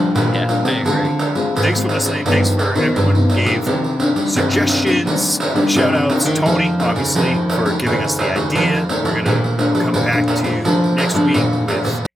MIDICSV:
0, 0, Header, 1, 4, 480
1, 0, Start_track
1, 0, Tempo, 700117
1, 581, Time_signature, 4, 2, 24, 8
1, 8271, End_track
2, 0, Start_track
2, 0, Title_t, "Nylon-string guitar"
2, 0, Program_c, 0, 24
2, 0, Note_on_c, 0, 46, 53
2, 0, Note_on_c, 0, 55, 62
2, 0, Note_on_c, 0, 62, 64
2, 0, Note_on_c, 0, 65, 69
2, 77, Note_off_c, 0, 46, 0
2, 104, Note_on_c, 0, 53, 55
2, 294, Note_off_c, 0, 55, 0
2, 295, Note_off_c, 0, 62, 0
2, 296, Note_off_c, 0, 65, 0
2, 333, Note_on_c, 0, 55, 55
2, 338, Note_on_c, 0, 62, 57
2, 339, Note_on_c, 0, 65, 69
2, 479, Note_off_c, 0, 55, 0
2, 479, Note_off_c, 0, 62, 0
2, 481, Note_off_c, 0, 65, 0
2, 559, Note_off_c, 0, 53, 0
2, 587, Note_on_c, 0, 50, 52
2, 589, Note_on_c, 0, 56, 54
2, 591, Note_on_c, 0, 60, 51
2, 594, Note_on_c, 0, 65, 58
2, 809, Note_off_c, 0, 56, 0
2, 811, Note_off_c, 0, 60, 0
2, 813, Note_off_c, 0, 65, 0
2, 932, Note_on_c, 0, 56, 60
2, 935, Note_on_c, 0, 60, 56
2, 936, Note_on_c, 0, 65, 66
2, 1040, Note_off_c, 0, 50, 0
2, 1064, Note_on_c, 0, 50, 62
2, 1139, Note_off_c, 0, 56, 0
2, 1139, Note_off_c, 0, 60, 0
2, 1140, Note_off_c, 0, 65, 0
2, 1198, Note_on_c, 0, 56, 58
2, 1203, Note_on_c, 0, 60, 57
2, 1208, Note_on_c, 0, 65, 57
2, 1512, Note_off_c, 0, 56, 0
2, 1515, Note_off_c, 0, 60, 0
2, 1516, Note_off_c, 0, 65, 0
2, 1519, Note_off_c, 0, 50, 0
2, 1548, Note_on_c, 0, 43, 55
2, 1550, Note_on_c, 0, 53, 52
2, 1552, Note_on_c, 0, 59, 56
2, 1556, Note_on_c, 0, 63, 60
2, 1770, Note_off_c, 0, 53, 0
2, 1773, Note_off_c, 0, 59, 0
2, 1774, Note_off_c, 0, 63, 0
2, 1885, Note_on_c, 0, 53, 62
2, 1891, Note_on_c, 0, 59, 56
2, 1892, Note_on_c, 0, 63, 65
2, 2002, Note_off_c, 0, 43, 0
2, 2029, Note_on_c, 0, 43, 53
2, 2095, Note_off_c, 0, 53, 0
2, 2098, Note_off_c, 0, 59, 0
2, 2098, Note_off_c, 0, 63, 0
2, 2152, Note_on_c, 0, 53, 62
2, 2157, Note_on_c, 0, 59, 55
2, 2158, Note_on_c, 0, 63, 67
2, 2349, Note_off_c, 0, 53, 0
2, 2351, Note_off_c, 0, 59, 0
2, 2351, Note_off_c, 0, 63, 0
2, 2364, Note_on_c, 0, 51, 62
2, 2367, Note_on_c, 0, 58, 58
2, 2371, Note_on_c, 0, 62, 65
2, 2482, Note_off_c, 0, 43, 0
2, 2507, Note_on_c, 0, 48, 53
2, 2730, Note_off_c, 0, 58, 0
2, 2731, Note_off_c, 0, 51, 0
2, 2732, Note_off_c, 0, 62, 0
2, 2738, Note_on_c, 0, 51, 57
2, 2739, Note_on_c, 0, 58, 52
2, 2741, Note_on_c, 0, 62, 64
2, 2961, Note_off_c, 0, 48, 0
2, 2987, Note_on_c, 0, 43, 59
2, 3062, Note_off_c, 0, 58, 0
2, 3063, Note_off_c, 0, 51, 0
2, 3063, Note_off_c, 0, 62, 0
2, 3105, Note_on_c, 0, 51, 55
2, 3107, Note_on_c, 0, 58, 54
2, 3111, Note_on_c, 0, 62, 63
2, 3306, Note_off_c, 0, 51, 0
2, 3307, Note_off_c, 0, 58, 0
2, 3308, Note_off_c, 0, 62, 0
2, 3322, Note_on_c, 0, 51, 63
2, 3326, Note_on_c, 0, 58, 61
2, 3328, Note_on_c, 0, 62, 62
2, 3414, Note_off_c, 0, 51, 0
2, 3416, Note_off_c, 0, 58, 0
2, 3417, Note_off_c, 0, 62, 0
2, 3441, Note_off_c, 0, 43, 0
2, 3458, Note_on_c, 0, 48, 56
2, 3462, Note_on_c, 0, 51, 54
2, 3464, Note_on_c, 0, 58, 59
2, 3468, Note_on_c, 0, 62, 63
2, 3783, Note_off_c, 0, 51, 0
2, 3785, Note_off_c, 0, 58, 0
2, 3786, Note_off_c, 0, 62, 0
2, 3796, Note_on_c, 0, 51, 67
2, 3800, Note_on_c, 0, 58, 57
2, 3804, Note_on_c, 0, 62, 64
2, 3917, Note_off_c, 0, 48, 0
2, 3947, Note_on_c, 0, 43, 53
2, 4131, Note_off_c, 0, 51, 0
2, 4132, Note_off_c, 0, 58, 0
2, 4135, Note_off_c, 0, 62, 0
2, 4177, Note_on_c, 0, 51, 57
2, 4179, Note_on_c, 0, 58, 58
2, 4183, Note_on_c, 0, 62, 64
2, 4382, Note_off_c, 0, 51, 0
2, 4382, Note_off_c, 0, 58, 0
2, 4383, Note_off_c, 0, 62, 0
2, 4401, Note_off_c, 0, 43, 0
2, 4425, Note_on_c, 0, 41, 52
2, 4425, Note_on_c, 0, 51, 54
2, 4427, Note_on_c, 0, 57, 53
2, 4432, Note_on_c, 0, 61, 62
2, 4625, Note_off_c, 0, 51, 0
2, 4627, Note_off_c, 0, 57, 0
2, 4628, Note_off_c, 0, 61, 0
2, 4655, Note_on_c, 0, 51, 57
2, 4658, Note_on_c, 0, 57, 62
2, 4659, Note_on_c, 0, 61, 65
2, 4880, Note_off_c, 0, 41, 0
2, 4884, Note_off_c, 0, 51, 0
2, 4885, Note_off_c, 0, 57, 0
2, 4885, Note_off_c, 0, 61, 0
2, 4903, Note_on_c, 0, 41, 56
2, 5030, Note_on_c, 0, 51, 58
2, 5031, Note_on_c, 0, 57, 56
2, 5037, Note_on_c, 0, 61, 62
2, 5227, Note_off_c, 0, 51, 0
2, 5228, Note_off_c, 0, 57, 0
2, 5231, Note_off_c, 0, 61, 0
2, 5244, Note_on_c, 0, 51, 65
2, 5247, Note_on_c, 0, 57, 63
2, 5250, Note_on_c, 0, 61, 69
2, 5335, Note_off_c, 0, 51, 0
2, 5336, Note_off_c, 0, 57, 0
2, 5337, Note_off_c, 0, 61, 0
2, 5358, Note_off_c, 0, 41, 0
2, 5383, Note_on_c, 0, 41, 57
2, 5387, Note_on_c, 0, 51, 59
2, 5388, Note_on_c, 0, 61, 60
2, 5390, Note_on_c, 0, 57, 51
2, 5608, Note_off_c, 0, 57, 0
2, 5609, Note_off_c, 0, 51, 0
2, 5610, Note_off_c, 0, 61, 0
2, 5724, Note_on_c, 0, 51, 65
2, 5728, Note_on_c, 0, 57, 59
2, 5728, Note_on_c, 0, 61, 69
2, 5838, Note_off_c, 0, 41, 0
2, 5860, Note_on_c, 0, 41, 57
2, 6054, Note_off_c, 0, 51, 0
2, 6055, Note_off_c, 0, 57, 0
2, 6056, Note_off_c, 0, 61, 0
2, 6097, Note_on_c, 0, 51, 67
2, 6100, Note_on_c, 0, 57, 59
2, 6104, Note_on_c, 0, 61, 62
2, 6300, Note_off_c, 0, 51, 0
2, 6302, Note_off_c, 0, 57, 0
2, 6303, Note_off_c, 0, 61, 0
2, 6316, Note_off_c, 0, 41, 0
2, 6347, Note_on_c, 0, 53, 62
2, 6350, Note_on_c, 0, 46, 53
2, 6353, Note_on_c, 0, 57, 52
2, 6356, Note_on_c, 0, 62, 63
2, 6545, Note_off_c, 0, 53, 0
2, 6548, Note_off_c, 0, 57, 0
2, 6549, Note_off_c, 0, 62, 0
2, 6568, Note_on_c, 0, 53, 58
2, 6572, Note_on_c, 0, 57, 60
2, 6575, Note_on_c, 0, 62, 64
2, 6800, Note_off_c, 0, 46, 0
2, 6895, Note_off_c, 0, 53, 0
2, 6897, Note_off_c, 0, 57, 0
2, 6898, Note_off_c, 0, 62, 0
2, 6947, Note_on_c, 0, 53, 59
2, 6951, Note_on_c, 0, 57, 64
2, 6953, Note_on_c, 0, 62, 61
2, 7145, Note_off_c, 0, 53, 0
2, 7146, Note_off_c, 0, 57, 0
2, 7147, Note_off_c, 0, 62, 0
2, 7165, Note_on_c, 0, 53, 66
2, 7167, Note_on_c, 0, 57, 63
2, 7170, Note_on_c, 0, 62, 68
2, 7254, Note_off_c, 0, 53, 0
2, 7254, Note_off_c, 0, 57, 0
2, 7256, Note_off_c, 0, 62, 0
2, 7304, Note_on_c, 0, 53, 58
2, 7308, Note_on_c, 0, 46, 56
2, 7308, Note_on_c, 0, 57, 58
2, 7311, Note_on_c, 0, 62, 68
2, 7526, Note_off_c, 0, 53, 0
2, 7528, Note_off_c, 0, 57, 0
2, 7530, Note_off_c, 0, 62, 0
2, 7642, Note_on_c, 0, 53, 60
2, 7647, Note_on_c, 0, 57, 65
2, 7650, Note_on_c, 0, 62, 73
2, 7759, Note_off_c, 0, 46, 0
2, 7785, Note_on_c, 0, 41, 59
2, 7972, Note_off_c, 0, 53, 0
2, 7973, Note_off_c, 0, 57, 0
2, 7975, Note_off_c, 0, 62, 0
2, 8014, Note_on_c, 0, 53, 57
2, 8018, Note_on_c, 0, 57, 63
2, 8019, Note_on_c, 0, 62, 67
2, 8157, Note_off_c, 0, 53, 0
2, 8158, Note_off_c, 0, 57, 0
2, 8159, Note_off_c, 0, 62, 0
2, 8237, Note_off_c, 0, 41, 0
2, 8271, End_track
3, 0, Start_track
3, 0, Title_t, "Nylon-string guitar"
3, 0, Program_c, 1, 24
3, 0, Note_on_c, 1, 53, 91
3, 72, Note_off_c, 1, 53, 0
3, 102, Note_on_c, 1, 46, 86
3, 446, Note_off_c, 1, 46, 0
3, 446, Note_on_c, 1, 48, 84
3, 554, Note_off_c, 1, 48, 0
3, 580, Note_on_c, 1, 50, 85
3, 887, Note_off_c, 1, 50, 0
3, 927, Note_on_c, 1, 56, 75
3, 1036, Note_off_c, 1, 56, 0
3, 1067, Note_on_c, 1, 44, 78
3, 1473, Note_off_c, 1, 44, 0
3, 1546, Note_on_c, 1, 43, 78
3, 1850, Note_off_c, 1, 43, 0
3, 1889, Note_on_c, 1, 51, 94
3, 1997, Note_off_c, 1, 51, 0
3, 2028, Note_on_c, 1, 43, 75
3, 2369, Note_off_c, 1, 43, 0
3, 2369, Note_on_c, 1, 46, 79
3, 2477, Note_off_c, 1, 46, 0
3, 2510, Note_on_c, 1, 48, 84
3, 2813, Note_off_c, 1, 48, 0
3, 2850, Note_on_c, 1, 55, 75
3, 2957, Note_off_c, 1, 55, 0
3, 2987, Note_on_c, 1, 48, 72
3, 3393, Note_off_c, 1, 48, 0
3, 3468, Note_on_c, 1, 55, 77
3, 3772, Note_off_c, 1, 55, 0
3, 3808, Note_on_c, 1, 55, 91
3, 3916, Note_off_c, 1, 55, 0
3, 3944, Note_on_c, 1, 48, 81
3, 4288, Note_off_c, 1, 48, 0
3, 4288, Note_on_c, 1, 51, 82
3, 4396, Note_off_c, 1, 51, 0
3, 4422, Note_on_c, 1, 53, 85
3, 4728, Note_off_c, 1, 53, 0
3, 4767, Note_on_c, 1, 49, 81
3, 4875, Note_off_c, 1, 49, 0
3, 4904, Note_on_c, 1, 53, 80
3, 5311, Note_off_c, 1, 53, 0
3, 5382, Note_on_c, 1, 49, 84
3, 5688, Note_off_c, 1, 49, 0
3, 5725, Note_on_c, 1, 49, 94
3, 5834, Note_off_c, 1, 49, 0
3, 5862, Note_on_c, 1, 53, 87
3, 6065, Note_off_c, 1, 53, 0
3, 6201, Note_on_c, 1, 53, 83
3, 6311, Note_off_c, 1, 53, 0
3, 6344, Note_on_c, 1, 46, 94
3, 6648, Note_off_c, 1, 46, 0
3, 6683, Note_on_c, 1, 53, 77
3, 6792, Note_off_c, 1, 53, 0
3, 6820, Note_on_c, 1, 46, 82
3, 7227, Note_off_c, 1, 46, 0
3, 7298, Note_on_c, 1, 53, 88
3, 7604, Note_off_c, 1, 53, 0
3, 7637, Note_on_c, 1, 53, 100
3, 7748, Note_off_c, 1, 53, 0
3, 7779, Note_on_c, 1, 46, 87
3, 7982, Note_off_c, 1, 46, 0
3, 8120, Note_on_c, 1, 46, 82
3, 8229, Note_off_c, 1, 46, 0
3, 8271, End_track
4, 0, Start_track
4, 0, Title_t, "Pandeiro"
4, 107, Note_on_c, 9, 54, 78
4, 175, Note_off_c, 9, 54, 0
4, 231, Note_on_c, 9, 54, 31
4, 299, Note_off_c, 9, 54, 0
4, 335, Note_on_c, 9, 54, 60
4, 403, Note_off_c, 9, 54, 0
4, 446, Note_on_c, 9, 54, 61
4, 515, Note_off_c, 9, 54, 0
4, 588, Note_on_c, 9, 54, 70
4, 656, Note_off_c, 9, 54, 0
4, 719, Note_on_c, 9, 54, 31
4, 787, Note_off_c, 9, 54, 0
4, 818, Note_on_c, 9, 54, 69
4, 887, Note_off_c, 9, 54, 0
4, 928, Note_on_c, 9, 54, 49
4, 997, Note_off_c, 9, 54, 0
4, 1073, Note_on_c, 9, 54, 79
4, 1142, Note_off_c, 9, 54, 0
4, 1197, Note_on_c, 9, 54, 31
4, 1266, Note_off_c, 9, 54, 0
4, 1297, Note_on_c, 9, 54, 61
4, 1365, Note_off_c, 9, 54, 0
4, 1412, Note_on_c, 9, 54, 57
4, 1480, Note_off_c, 9, 54, 0
4, 1548, Note_on_c, 9, 54, 80
4, 1617, Note_off_c, 9, 54, 0
4, 1675, Note_on_c, 9, 54, 36
4, 1743, Note_off_c, 9, 54, 0
4, 1777, Note_on_c, 9, 54, 69
4, 1845, Note_off_c, 9, 54, 0
4, 1888, Note_on_c, 9, 54, 56
4, 1957, Note_off_c, 9, 54, 0
4, 2030, Note_on_c, 9, 54, 76
4, 2099, Note_off_c, 9, 54, 0
4, 2159, Note_on_c, 9, 54, 33
4, 2228, Note_off_c, 9, 54, 0
4, 2259, Note_on_c, 9, 54, 62
4, 2328, Note_off_c, 9, 54, 0
4, 2374, Note_on_c, 9, 54, 60
4, 2443, Note_off_c, 9, 54, 0
4, 2514, Note_on_c, 9, 54, 73
4, 2582, Note_off_c, 9, 54, 0
4, 2635, Note_on_c, 9, 54, 30
4, 2703, Note_off_c, 9, 54, 0
4, 2740, Note_on_c, 9, 54, 65
4, 2809, Note_off_c, 9, 54, 0
4, 2853, Note_on_c, 9, 54, 54
4, 2922, Note_off_c, 9, 54, 0
4, 2991, Note_on_c, 9, 54, 75
4, 3060, Note_off_c, 9, 54, 0
4, 3116, Note_on_c, 9, 54, 32
4, 3184, Note_off_c, 9, 54, 0
4, 3220, Note_on_c, 9, 54, 63
4, 3288, Note_off_c, 9, 54, 0
4, 3336, Note_on_c, 9, 54, 54
4, 3405, Note_off_c, 9, 54, 0
4, 3476, Note_on_c, 9, 54, 74
4, 3545, Note_off_c, 9, 54, 0
4, 3603, Note_on_c, 9, 54, 36
4, 3672, Note_off_c, 9, 54, 0
4, 3704, Note_on_c, 9, 54, 73
4, 3772, Note_off_c, 9, 54, 0
4, 3811, Note_on_c, 9, 54, 59
4, 3879, Note_off_c, 9, 54, 0
4, 3951, Note_on_c, 9, 54, 85
4, 4019, Note_off_c, 9, 54, 0
4, 4079, Note_on_c, 9, 54, 30
4, 4148, Note_off_c, 9, 54, 0
4, 4179, Note_on_c, 9, 54, 65
4, 4248, Note_off_c, 9, 54, 0
4, 4288, Note_on_c, 9, 54, 62
4, 4356, Note_off_c, 9, 54, 0
4, 4427, Note_on_c, 9, 54, 73
4, 4496, Note_off_c, 9, 54, 0
4, 4555, Note_on_c, 9, 54, 29
4, 4624, Note_off_c, 9, 54, 0
4, 4661, Note_on_c, 9, 54, 63
4, 4729, Note_off_c, 9, 54, 0
4, 4771, Note_on_c, 9, 54, 51
4, 4840, Note_off_c, 9, 54, 0
4, 4909, Note_on_c, 9, 54, 80
4, 4978, Note_off_c, 9, 54, 0
4, 5036, Note_on_c, 9, 54, 31
4, 5104, Note_off_c, 9, 54, 0
4, 5139, Note_on_c, 9, 54, 70
4, 5208, Note_off_c, 9, 54, 0
4, 5249, Note_on_c, 9, 54, 57
4, 5318, Note_off_c, 9, 54, 0
4, 5392, Note_on_c, 9, 54, 73
4, 5461, Note_off_c, 9, 54, 0
4, 5514, Note_on_c, 9, 54, 35
4, 5583, Note_off_c, 9, 54, 0
4, 5615, Note_on_c, 9, 54, 72
4, 5683, Note_off_c, 9, 54, 0
4, 5731, Note_on_c, 9, 54, 57
4, 5800, Note_off_c, 9, 54, 0
4, 5865, Note_on_c, 9, 54, 82
4, 5934, Note_off_c, 9, 54, 0
4, 5996, Note_on_c, 9, 54, 31
4, 6065, Note_off_c, 9, 54, 0
4, 6097, Note_on_c, 9, 54, 69
4, 6166, Note_off_c, 9, 54, 0
4, 6206, Note_on_c, 9, 54, 61
4, 6274, Note_off_c, 9, 54, 0
4, 6348, Note_on_c, 9, 54, 80
4, 6416, Note_off_c, 9, 54, 0
4, 6473, Note_on_c, 9, 54, 33
4, 6541, Note_off_c, 9, 54, 0
4, 6574, Note_on_c, 9, 54, 70
4, 6643, Note_off_c, 9, 54, 0
4, 6683, Note_on_c, 9, 54, 55
4, 6751, Note_off_c, 9, 54, 0
4, 6814, Note_on_c, 9, 54, 76
4, 6882, Note_off_c, 9, 54, 0
4, 6943, Note_on_c, 9, 54, 34
4, 7012, Note_off_c, 9, 54, 0
4, 7047, Note_on_c, 9, 54, 70
4, 7115, Note_off_c, 9, 54, 0
4, 7159, Note_on_c, 9, 54, 59
4, 7228, Note_off_c, 9, 54, 0
4, 7302, Note_on_c, 9, 54, 74
4, 7370, Note_off_c, 9, 54, 0
4, 7431, Note_on_c, 9, 54, 35
4, 7500, Note_off_c, 9, 54, 0
4, 7529, Note_on_c, 9, 54, 73
4, 7598, Note_off_c, 9, 54, 0
4, 7643, Note_on_c, 9, 54, 60
4, 7712, Note_off_c, 9, 54, 0
4, 7776, Note_on_c, 9, 54, 78
4, 7845, Note_off_c, 9, 54, 0
4, 7904, Note_on_c, 9, 54, 33
4, 7973, Note_off_c, 9, 54, 0
4, 8010, Note_on_c, 9, 54, 68
4, 8079, Note_off_c, 9, 54, 0
4, 8122, Note_on_c, 9, 54, 60
4, 8191, Note_off_c, 9, 54, 0
4, 8271, End_track
0, 0, End_of_file